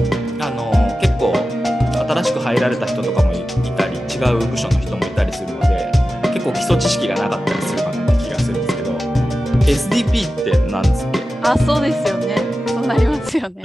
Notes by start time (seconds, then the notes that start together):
Already playing: D#2 G3 D4 A#4
0.05 cabasa
0.12 A#2, cross-stick, cabasa
0.28 A#3, cabasa
0.42 D3 G5, closed hi-hat
0.58 cabasa
0.72 A#2 C3 A#3 D#4 C5 F5, kick, cabasa
0.89 D#3, cabasa
1.04 A#2, kick, closed hi-hat, low conga, cabasa
1.19 G3 A#4, cabasa
1.33 A#2 D#5, cross-stick, cabasa
1.49 A#3, cabasa
1.64 F5 G5, closed hi-hat, cabasa
1.80 C3, low conga, cabasa
1.86 cabasa
1.91 D#5, cabasa
1.95 C4, cabasa
2.10 A#2 C5, cabasa
2.25 D#3 C5, closed hi-hat, cabasa
2.41 A#2, cabasa
2.56 A#2 C5, cross-stick, cabasa
2.72 D#3, cabasa
2.86 A#2 D#5, closed hi-hat, cabasa
3.03 G3 A#4, cabasa
3.17 D2 A2 F#4 D5, kick, cabasa
3.33 A3, cabasa
3.49 F#5, closed hi-hat, cabasa
3.56 low conga
3.64 C3, cabasa
3.79 C4, cross-stick, cabasa
3.95 A2 C5, cabasa
4.10 D3, closed hi-hat, cabasa
4.25 A2, low conga, cabasa
4.40 A2 C5, cabasa
4.56 D3, cabasa
4.71 A2, kick, closed hi-hat, low conga, cabasa
4.86 F#3 A4, cabasa
5.02 A2, cross-stick, cabasa
5.17 A3, kick, cabasa
5.32 F#5, closed hi-hat, cabasa
5.48 C3, cabasa
5.61 D3 G3 A#3 D4 F4 F5, kick, cabasa
5.78 A#2 C5, cabasa
5.93 F3, kick, closed hi-hat, low conga, cabasa
6.09 A#2, cabasa
6.23 A#2 C5 D#5, cross-stick, cabasa
6.39 F3, cabasa
6.54 A#2 F5, closed hi-hat, cabasa
6.70 G3 A#4, low conga, cabasa
6.85 A#2 D5, cabasa
7.01 A#3, cabasa
7.16 A#4 G5, closed hi-hat
7.32 D3, cabasa
7.47 D4, cross-stick, cabasa
7.51 cross-stick
7.55 cross-stick
7.59 A#2, cross-stick
7.62 C5, cross-stick, cabasa
7.66 cross-stick
7.70 cross-stick
7.74 F3 D#5, cross-stick, closed hi-hat
7.78 cabasa
7.93 A#2, cabasa
8.07 D#2 A#2 G4 C5 D5, kick, cabasa
8.13 cabasa
8.19 cabasa
8.24 D#3, cabasa
8.29 cabasa
8.34 cabasa
8.38 A#2, closed hi-hat, low conga, cabasa
8.54 G3 A#4, cabasa
8.62 cabasa
8.69 A#2, cross-stick, cabasa
8.77 cabasa
8.85 A#3, cabasa
8.99 G5, closed hi-hat
9.15 D3, low conga, cabasa
9.30 D4, cabasa
9.46 A#2 C5, cabasa
9.54 low conga
9.61 G3, kick, closed hi-hat, cabasa
9.64 closed hi-hat, cabasa
9.66 closed hi-hat, cabasa
9.69 closed hi-hat, cabasa
9.71 closed hi-hat, cabasa
9.74 G3, closed hi-hat, cabasa
9.77 cabasa
9.92 D#3 C5, cross-stick, cabasa
10.07 D#3, kick, cabasa
10.22 D#3, closed hi-hat, cabasa
10.37 D4 A#4, cabasa
10.51 A#2 C3 A#3 D#4 C5, kick, cabasa
10.68 A#3, cabasa
10.84 G5, kick, closed hi-hat, low conga, cabasa
10.99 C3, cabasa
11.14 C4, cross-stick, cabasa
11.29 A#2 C5, cabasa
11.44 D#3 D#5, closed hi-hat, cabasa
11.60 A#2, low conga, cabasa
11.75 A#2 C5, cabasa
11.91 D#3, cabasa
12.05 A#2 D5, closed hi-hat, cabasa
12.21 G3 A#4, cabasa
12.36 A#2 C5, cross-stick, cabasa
12.52 A#3, cabasa
12.66 A#4 G5, closed hi-hat, cabasa
12.83 C3, cabasa
12.96 D2 C4 F#4 A4, kick, cabasa
13.13 A2 C5, cabasa